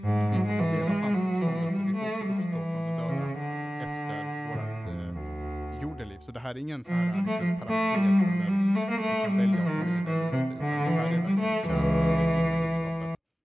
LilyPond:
\new Staff \with { instrumentName = "Cello" } { \clef bass \time 12/8 \key d \minor \tempo 4. = 74 << { gis,8 fis16 gis16 e8 gis8 fis8 e8 g8 a8 g16 f16 e4 cis8 | d2 a,8 f,8 d,4. r4. | f8 g16 a16 f8 a8 g8 f8 g8 a16 bes16 a8 g8 f16 ees16 f8 | e8 c8 d8 e8 f16 g16 a8 e2. | } \\ { r1. | r1. | r1. | r2. cis,4. r4. | } >> }